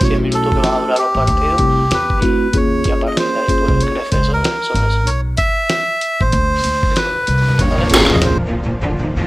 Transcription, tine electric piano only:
0.00 A3 C#4 E4 F#4
1.58 A3 C4 E4 G4
2.22 A3 C4 E4 F#4
2.53 A#3 C#4 F4 G#4
3.48 A#3 C#4 F4 G#4
7.90 A#3 C#4 F4 G#4

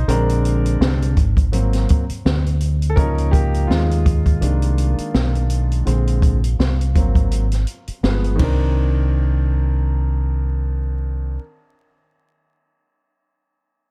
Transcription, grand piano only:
Already playing: C5
0.08 D3 G#3 C4 D4 A#4
1.52 F#3 A#3 C4
2.90 A4
2.96 F3 A#3 C#4 D#4 A#4
3.31 A#3 G4
3.67 G#3 F4
4.41 D#3 A#3 D4
5.85 D3 G#3 C4
6.95 F#3 A#3 C4
8.03 F3 G#3 B3
8.35 D#3 C4
8.41 D4 A#4

